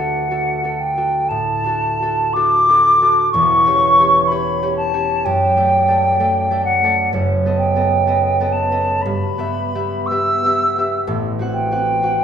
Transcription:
Already playing: harp D2 D4, flute F#5
0.00 harp F#4 A4
0.31 harp D4 F#4 A4
0.64 harp D4 F#4 A4
0.79 flute G5
0.97 harp D4 F#4 A4
1.29 harp A2, flute A5
1.64 harp D4 F#4
1.69 harp A4
2.02 harp D4 F#4 A4
2.33 harp D4 F#4 A4, flute D6
2.69 harp D4 F#4 A4
3.01 harp D4 F#4 A4
3.32 harp E1 E2, flute C#6
3.66 harp C#4 G4 C#5
3.99 harp C#4 G4 C#5
4.27 harp C#4 G4, flute B5
4.32 harp C#5
4.62 harp C#4 G4 C#5
4.77 flute A5
4.94 harp C#4 G4 C#5
5.25 harp F#2, flute G5
5.57 harp A3 A4 D5
5.88 harp A3 A4 D5
6.20 harp A3 A4 D5
6.51 harp A3 A4 D5
6.65 flute F#5
6.83 harp A3 A4 D5
7.13 harp F#1 F#2
7.46 harp B3 A4 D#5
7.58 flute G5
7.76 harp B3 A4 D#5
8.07 harp B3 A4 D#5
8.40 harp B3 A4 D#5
8.52 flute A5
8.72 harp B3 A4 D#5
9.02 harp G2, flute B5
9.38 harp B3 G4 E5
9.75 harp B3 G4 E5
10.06 flute E6
10.11 harp B3 G4 E5
10.45 harp B3 G4 E5
10.78 harp B3 G4 E5
11.07 harp A1 A2
11.39 harp C4 F#4 F#5
11.53 flute G5
11.71 harp C4 F#4 F#5
12.02 harp C4 F#4 F#5

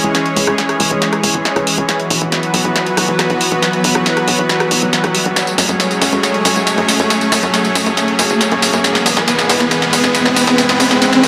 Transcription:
Already playing: supersaw synth E3 G#3 C#4 G#4 C#5, riser
0.04 analog synth bass C#2, closed hi-hat
0.15 snare, closed hi-hat
0.26 closed hi-hat
0.36 analog synth bass C#2, open hi-hat
0.47 analog synth bass C#2, cross-stick, closed hi-hat
0.58 snare, closed hi-hat
0.69 cross-stick, closed hi-hat
0.80 analog synth bass C#2, open hi-hat
0.91 analog synth bass C#2
1.02 snare, closed hi-hat
1.13 cross-stick, closed hi-hat
1.23 analog synth bass C#2, open hi-hat
1.34 analog synth bass G#1, closed hi-hat
1.45 snare, closed hi-hat
1.56 analog synth bass C#2, cross-stick, closed hi-hat
1.67 open hi-hat
1.78 analog synth bass C#2, closed hi-hat
1.89 supersaw synth F#3 B3 F#4 B4, snare, closed hi-hat
2.00 closed hi-hat
2.10 analog synth bass B1, open hi-hat
2.21 analog synth bass B1, closed hi-hat
2.32 snare, closed hi-hat
2.43 closed hi-hat
2.54 analog synth bass B1, open hi-hat
2.64 analog synth bass B1
2.76 snare, closed hi-hat
2.86 closed hi-hat
2.97 analog synth bass B1, cross-stick, open hi-hat
3.08 analog synth bass F#1, closed hi-hat
3.19 cross-stick, snare, closed hi-hat
3.30 analog synth bass B1, closed hi-hat
3.41 open hi-hat
3.51 analog synth bass B1, closed hi-hat
3.62 snare, closed hi-hat
3.73 closed hi-hat
3.84 analog synth bass B1, open hi-hat
3.95 analog synth bass B1, cross-stick, closed hi-hat
4.06 snare, closed hi-hat
4.17 cross-stick, closed hi-hat
4.28 analog synth bass B1, open hi-hat
4.39 analog synth bass B1, closed hi-hat
4.49 snare, closed hi-hat
4.60 cross-stick, closed hi-hat
4.71 analog synth bass B1, open hi-hat
4.82 analog synth bass F#1, closed hi-hat
4.93 snare, closed hi-hat
5.04 analog synth bass B1, cross-stick, closed hi-hat
5.15 open hi-hat
5.25 analog synth bass B1, closed hi-hat
5.36 supersaw synth A3 C#4 G#4 C#5, snare, closed hi-hat, tambourine
5.47 closed hi-hat, tambourine
5.58 analog synth bass F#2, snare, open hi-hat, tambourine
5.69 analog synth bass F#2, closed hi-hat, tambourine
5.80 snare, closed hi-hat, tambourine
5.91 closed hi-hat, tambourine
6.02 analog synth bass F#2, snare, open hi-hat, tambourine
6.12 analog synth bass F#2, closed hi-hat, tambourine
6.23 snare, closed hi-hat, tambourine
6.34 closed hi-hat
6.45 analog synth bass F#2, snare, open hi-hat, tambourine
6.56 analog synth bass F#1, closed hi-hat, tambourine
6.67 snare, closed hi-hat, tambourine
6.78 analog synth bass F#2, closed hi-hat
6.88 snare, open hi-hat, tambourine
6.99 analog synth bass F#2, closed hi-hat, tambourine
7.10 snare, closed hi-hat, tambourine
7.21 closed hi-hat, tambourine
7.32 analog synth bass F#2, snare, open hi-hat, tambourine
7.43 analog synth bass F#2, closed hi-hat, tambourine
7.54 snare, closed hi-hat, tambourine
7.65 closed hi-hat, tambourine
7.75 analog synth bass F#2, snare, open hi-hat, tambourine
7.86 analog synth bass F#2, closed hi-hat, tambourine
7.97 snare, closed hi-hat, tambourine
8.08 closed hi-hat
8.19 analog synth bass F#2, snare, open hi-hat, tambourine
8.30 analog synth bass F#1, closed hi-hat, tambourine
8.41 snare, closed hi-hat, tambourine
8.52 analog synth bass F#2, closed hi-hat
8.62 snare, open hi-hat, tambourine
8.73 analog synth bass F#2, closed hi-hat, tambourine
8.84 supersaw synth E3 G#3 B3 B4, snare, closed hi-hat, tambourine
8.95 snare, closed hi-hat, tambourine
9.06 analog synth bass E2, snare, open hi-hat, tambourine
9.17 analog synth bass E2, snare, closed hi-hat, tambourine
9.28 snare, closed hi-hat, tambourine
9.39 snare, closed hi-hat, tambourine
9.49 analog synth bass E2, snare, open hi-hat, tambourine
9.60 analog synth bass E2, snare, closed hi-hat, tambourine
9.71 snare, closed hi-hat, tambourine
9.82 snare, closed hi-hat
9.93 analog synth bass E2, snare, open hi-hat, tambourine
10.04 analog synth bass E1, snare, tambourine
10.15 snare, closed hi-hat, tambourine
10.25 analog synth bass E2, snare, closed hi-hat
10.36 snare, open hi-hat, tambourine
10.47 analog synth bass E2, snare, tambourine
10.58 snare, closed hi-hat, tambourine
10.69 snare, closed hi-hat, tambourine
10.80 analog synth bass E2, snare, open hi-hat, tambourine
10.91 analog synth bass E2, snare, closed hi-hat, tambourine
11.02 snare, closed hi-hat, tambourine
11.13 snare, closed hi-hat, tambourine
11.23 analog synth bass E2, snare, open hi-hat, tambourine

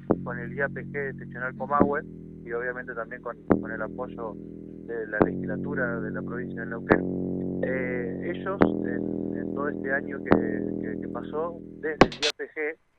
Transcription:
0.10 analog synth bass F#1
1.80 analog synth bass E1
3.50 analog synth bass E1
5.20 analog synth bass F#1
6.91 analog synth bass F#1
8.61 analog synth bass E1
10.31 analog synth bass E1
12.01 kick, closed hi-hat
12.12 closed hi-hat
12.23 open hi-hat

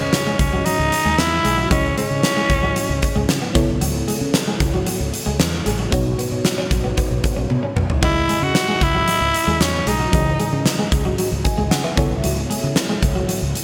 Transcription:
Already playing: fm electric piano C#3 E3 C#4 G#4 D#5, overdriven electric guitar G#3 C#4
0.00 fretless electric bass C#3, tenor saxophone C#4, muted clean electric guitar stroke
0.13 snare, closed hi-hat
0.27 clean electric guitar G#3
0.39 fretless electric bass C#2, tenor saxophone C#4, muted clean electric guitar stroke, kick, closed hi-hat
0.53 clean electric guitar F#3
0.66 clean electric guitar F#3, tenor saxophone D#4, closed hi-hat
0.79 fretless electric bass C#2
0.92 muted clean electric guitar stroke, closed hi-hat
1.05 fretless electric bass D#2, clean electric guitar G#3
1.18 fretless electric bass E2, tenor saxophone E4, muted clean electric guitar stroke, snare, closed hi-hat
1.44 fretless electric bass B1, clean electric guitar G#3, closed hi-hat
1.57 clean electric guitar F#3
1.70 fretless electric bass C#2, fm electric piano C#3 C#4 E4 G#4 D#5, clean electric guitar F#3, tenor saxophone C#4, kick, closed hi-hat
1.97 clean electric guitar G#3, tenor saxophone C#4, closed hi-hat
2.10 fretless electric bass C#3, muted clean electric guitar stroke
2.23 snare, closed hi-hat
2.37 clean electric guitar G#3
2.50 fretless electric bass C#2, muted clean electric guitar stroke, kick, closed hi-hat
2.63 clean electric guitar F#3
2.76 clean electric guitar F#3, closed hi-hat
2.89 fretless electric bass C#2
3.02 muted clean electric guitar stroke, kick, closed hi-hat
3.15 fretless electric bass C#2, clean electric guitar G#3
3.29 fretless electric bass C#3, muted clean electric guitar stroke, snare, closed hi-hat
3.42 clean electric guitar B3
3.54 fretless electric bass C#2, fm electric piano C#3 B3 E4 A4 C#5, clean electric guitar C#4, kick, closed hi-hat
3.68 fretless electric bass B1
3.81 fretless electric bass C#2, clean electric guitar F#3, closed hi-hat
4.08 clean electric guitar G#3, closed hi-hat
4.21 fretless electric bass C#3, muted clean electric guitar stroke
4.34 snare, closed hi-hat
4.47 clean electric guitar G#3
4.60 fretless electric bass C#2, muted clean electric guitar stroke, kick, closed hi-hat
4.74 clean electric guitar F#3
4.87 clean electric guitar F#3, closed hi-hat
5.00 fretless electric bass C#2
5.13 muted clean electric guitar stroke, closed hi-hat
5.26 fretless electric bass C#2, clean electric guitar G#3
5.40 fretless electric bass E2, muted clean electric guitar stroke, snare, closed hi-hat
5.66 fretless electric bass A1, clean electric guitar G#3, closed hi-hat
5.79 clean electric guitar F#3
5.91 fretless electric bass B1, fm electric piano B2 B3 D#4 F#4 C#5, clean electric guitar F#3, kick, closed hi-hat
6.19 clean electric guitar B3, closed hi-hat
6.31 fretless electric bass B2, muted clean electric guitar stroke
6.45 snare, closed hi-hat
6.58 clean electric guitar C#4
6.71 fretless electric bass B1, muted clean electric guitar stroke, kick, closed hi-hat
6.84 clean electric guitar B3
6.97 clean electric guitar B3, kick, closed hi-hat
7.10 fretless electric bass B1
7.24 muted clean electric guitar stroke, kick, closed hi-hat
7.36 fretless electric bass B1, clean electric guitar C#4
7.50 fretless electric bass B2, muted clean electric guitar stroke, high tom
7.63 clean electric guitar C#4
7.76 fretless electric bass B1, clean electric guitar B3, mid tom
7.89 fretless electric bass B1, floor tom
8.01 fretless electric bass C#2, fm electric piano C#3 C#4 E4 G#4 D#5, clean electric guitar F#3, tenor saxophone E4, kick, splash
8.29 clean electric guitar G#3, closed hi-hat
8.42 fretless electric bass C#3, tenor saxophone F#4, muted clean electric guitar stroke
8.55 snare, closed hi-hat
8.68 clean electric guitar G#3
8.81 fretless electric bass C#2, tenor saxophone E4, muted clean electric guitar stroke, kick, closed hi-hat
8.94 clean electric guitar F#3
9.08 clean electric guitar F#3, closed hi-hat
9.21 fretless electric bass C#2
9.34 muted clean electric guitar stroke, closed hi-hat
9.47 fretless electric bass D#2, clean electric guitar G#3
9.60 fretless electric bass E2, tenor saxophone C#4, muted clean electric guitar stroke, snare, closed hi-hat
9.86 fretless electric bass B1, clean electric guitar G#3, tenor saxophone D#4, closed hi-hat
10.00 clean electric guitar F#3
10.12 fretless electric bass C#2, fm electric piano C#3 E3 C#4 G#4 D#5, clean electric guitar F#3, kick, closed hi-hat
10.40 clean electric guitar G#3, closed hi-hat
10.53 fretless electric bass C#3, muted clean electric guitar stroke
10.66 snare, closed hi-hat
10.79 clean electric guitar G#3
10.92 fretless electric bass C#2, muted clean electric guitar stroke, kick, closed hi-hat
11.05 clean electric guitar F#3
11.18 clean electric guitar F#3, closed hi-hat
11.32 fretless electric bass C#2
11.44 fm electric piano G#5, muted clean electric guitar stroke, kick, closed hi-hat
11.58 fretless electric bass C#2, clean electric guitar G#3
11.71 fretless electric bass C#3, fm electric piano F#5, muted clean electric guitar stroke, snare, closed hi-hat
11.84 clean electric guitar B3, fm electric piano E5
11.96 fretless electric bass C#2, fm electric piano C#3 B3 E4 A4 C#5, clean electric guitar C#4, kick, closed hi-hat
12.11 fretless electric bass B1
12.24 fretless electric bass C#2, clean electric guitar F#3, closed hi-hat
12.50 clean electric guitar G#3, closed hi-hat
12.63 fretless electric bass C#3, muted clean electric guitar stroke
12.76 snare, closed hi-hat
12.89 clean electric guitar G#3
13.02 fretless electric bass C#2, muted clean electric guitar stroke, kick, closed hi-hat
13.15 clean electric guitar F#3
13.29 clean electric guitar F#3, closed hi-hat
13.42 fretless electric bass C#2
13.55 muted clean electric guitar stroke, closed hi-hat

